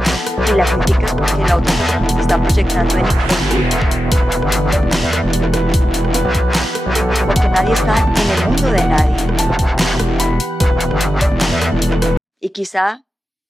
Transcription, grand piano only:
4.12 4.65 B4 loud
4.72 5.46 D5 loud
5.53 6.06 B4 medium
6.14 6.88 B4 medium
6.95 7.29 A4 medium
7.36 7.89 F#5 loud
7.97 8.70 A5 medium
8.78 9.31 F#5 medium
9.39 10.12 A5 medium
10.20 10.53 B5 medium
10.60 11.13 B4 loud
11.21 11.94 D5 medium
12.02 12.17 B4 medium

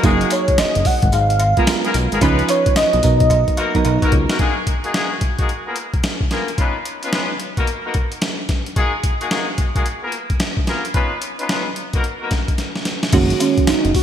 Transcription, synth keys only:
0.04 0.24 F#3 loud
0.04 0.25 A#3 loud
0.04 0.25 D#4 medium
0.04 0.25 G#4 loud
0.31 1.06 F#3 medium
0.31 1.06 A#3 medium
0.31 1.07 D#4 medium
0.31 1.07 G#4 medium
1.58 1.64 G#3 medium
1.58 1.64 B3 medium
1.58 1.64 F4 medium
1.58 1.65 A#4 medium
1.67 2.06 G#3 medium
1.67 2.06 B3 medium
1.67 2.06 F4 medium
1.67 2.06 A#4 medium
2.21 2.42 F3 loud
2.21 2.42 C#4 loud
2.21 2.42 D#4 loud
2.21 2.43 B4 loud
2.49 3.03 F3 medium
2.49 3.04 C#4 medium
2.49 3.02 D#4 medium
2.49 3.04 B4 medium
3.03 3.58 F#3 medium
3.03 3.58 B3 medium
3.03 3.58 D#4 medium
3.03 3.58 A#4 medium
3.75 3.82 F#3 loud
3.75 3.82 B3 medium
3.75 3.82 D#4 medium
3.75 3.82 A#4 loud
3.85 4.24 F#3 medium
3.85 4.24 B3 medium
3.85 4.24 D#4 medium
3.85 4.24 A#4 loud
13.13 13.33 D#3 loud
13.13 13.34 G#3 medium
13.13 13.34 A#3 medium
13.13 13.34 C#4 loud
13.13 13.34 F#4 loud
13.40 14.02 D#3 medium
13.40 14.02 G#3 medium
13.40 14.02 A#3 medium
13.40 14.02 C#4 medium
13.40 14.02 F#4 medium

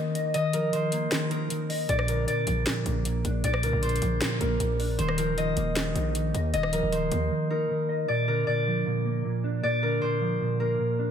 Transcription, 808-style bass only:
1.89 2.26 A#1 loud
2.47 2.66 A#1 loud
2.86 3.23 A#1 loud
3.25 3.43 A#1 loud
3.44 3.65 A#1 loud
3.63 3.72 C2 loud
3.73 4.01 A#1 loud
4.02 4.21 A#1 loud
4.41 4.59 A#1 loud
4.60 4.97 A#1 loud
4.99 5.55 D#1 loud
5.57 5.94 D#1 loud
5.96 6.33 A#1 loud
6.34 6.53 D#2 loud
6.54 6.82 D#1 loud
6.83 7.11 D#1 loud
7.12 7.30 D#2 loud

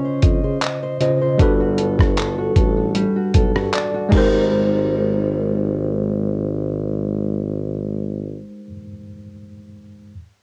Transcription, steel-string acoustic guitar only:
0.00 1.48 C#4 medium
0.00 1.21 G#4 medium
0.00 0.22 D#5 medium
0.05 0.43 C5 medium
0.23 0.60 D#5 medium
0.44 0.82 C5 medium
0.62 0.99 D#5 medium
0.83 1.20 C5 medium
1.01 1.48 D#5 medium
1.22 1.48 C5 medium
1.39 2.94 G3 medium
1.60 1.98 F#4 medium
1.78 2.16 A4 medium
1.99 2.37 F#4 medium
2.17 2.54 A4 medium
2.38 2.76 F#4 medium
2.56 3.33 A4 medium
2.77 3.15 F#4 medium
2.95 4.09 G3 medium
3.16 3.54 F#4 medium
3.34 3.72 A4 medium
3.55 3.93 F#4 medium
3.73 4.12 A4 medium
3.94 4.12 F#4 medium
4.10 8.71 G#3 medium
4.10 8.74 C4 medium
4.15 8.76 G4 medium
4.15 8.78 A#4 medium

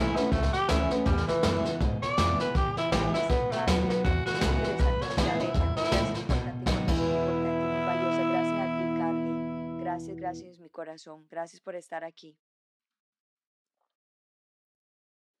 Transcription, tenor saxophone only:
0.00 0.18 E4 loud
0.16 0.31 B3 loud
0.32 0.52 A3 medium
0.53 0.70 G4 loud
0.69 0.90 E4 loud
0.90 1.05 B3 medium
1.06 1.27 G3 medium
1.28 1.64 E3 loud
2.02 2.39 D5 loud
2.40 2.55 B4 medium
2.56 2.77 G4 medium
2.78 2.91 E4 medium
2.92 3.13 G4 medium
3.14 3.29 E4 medium
3.29 3.53 B3 medium
3.51 3.66 A3 medium
3.67 3.88 B3 medium
3.88 4.04 B3 medium
4.04 4.25 F#4 medium
4.26 4.82 F#4 medium
4.80 5.03 B4 medium
5.02 5.17 C#5 medium
5.17 5.38 G#4 medium
5.39 5.75 E4 medium
5.77 6.13 E4 loud
6.88 9.98 E4 loud

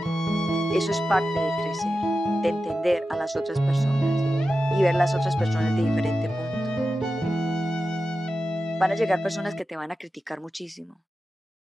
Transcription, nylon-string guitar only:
0.05 1.76 E3 soft
0.27 0.61 G#3 soft
0.48 0.83 E4 soft
0.70 1.05 G#4 soft
0.91 1.26 E5 soft
1.14 1.49 G#4 soft
1.36 1.71 E5 soft
1.58 1.93 G#4 soft
1.81 2.15 G#3 soft
2.03 2.37 E4 soft
2.25 2.59 G#3 soft
2.47 2.81 G#4 soft
2.70 3.03 E5 soft
2.92 3.25 G#4 soft
3.13 3.47 E5 medium
3.35 3.56 G#4 soft
3.55 5.35 C#3 medium
3.78 4.16 A3 soft
4.02 4.40 E4 soft
4.26 4.63 A4 soft
4.50 4.86 E5 soft
4.71 5.07 A4 soft
4.94 5.30 E5 soft
5.15 5.38 A4 soft
5.37 6.26 A2 soft
5.60 5.97 A3 soft
5.83 6.20 C#4 soft
6.05 6.29 A4 soft
6.29 7.24 B2 soft
6.53 6.92 A3 soft
6.77 7.17 C4 soft
7.02 7.27 A4 soft
7.22 9.59 E3 soft
7.22 9.59 G#3 soft
7.22 9.59 B3 soft

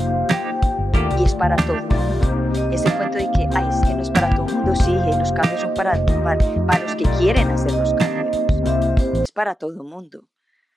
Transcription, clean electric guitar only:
0.29 0.49 A#3 medium
0.29 0.49 D#4 medium
0.29 0.50 G4 medium
1.58 1.77 A3 medium
1.58 1.78 D4 medium
1.58 1.78 G4 medium
2.86 3.06 D#3 medium
2.86 3.06 A#3 medium
2.86 3.06 D4 medium
4.15 4.34 A#3 medium
4.15 4.35 E4 medium
4.15 4.35 G4 medium
5.43 5.63 A#3 medium
5.43 5.63 D#4 medium
5.43 5.63 G4 medium
6.72 6.91 A3 medium
6.72 6.92 D4 medium
6.72 6.92 G4 medium
8.00 8.20 D#3 medium
8.00 8.20 A#3 medium
8.00 8.20 D4 medium

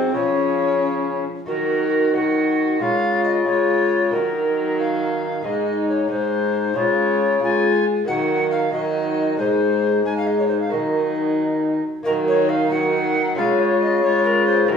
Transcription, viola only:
0.00 0.14 F#3 medium
0.15 1.26 F3 medium
1.49 2.11 F#3 medium
2.15 2.80 F#3 medium
2.81 3.46 G#3 medium
3.48 4.15 G#3 medium
4.13 5.44 F#3 medium
5.45 6.09 G#3 medium
6.11 6.75 G#3 medium
6.76 7.41 G#3 medium
7.42 8.07 G#3 medium
8.08 8.72 F#3 medium
8.74 9.41 F#3 medium
9.40 10.05 G#3 medium
10.06 10.74 G#3 medium
10.72 11.86 F#3 medium
12.06 12.68 F#3 medium
12.72 13.40 F#3 medium
13.39 14.03 G#3 medium
14.04 14.68 G#3 medium
14.70 14.76 F#3 medium

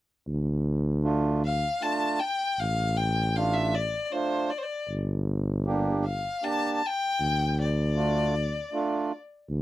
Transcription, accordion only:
1.03 1.42 A3 medium
1.03 1.43 D4 medium
1.03 1.43 F4 medium
1.81 2.20 A3 medium
1.81 2.20 D4 soft
1.81 2.20 F4 medium
3.35 3.74 A3 medium
3.35 3.74 D4 medium
3.35 3.75 F4 medium
4.12 4.51 A3 medium
4.12 4.51 D4 medium
4.12 4.51 F4 medium
5.66 6.05 A#3 medium
5.66 6.05 D4 medium
5.66 6.05 G4 medium
6.43 6.81 A#3 medium
6.43 6.82 D4 soft
6.43 6.82 G4 medium
7.95 8.35 A3 medium
7.95 8.35 D4 soft
7.95 8.35 F4 medium
8.72 9.12 A3 medium
8.72 9.12 D4 medium
8.72 9.12 F4 medium

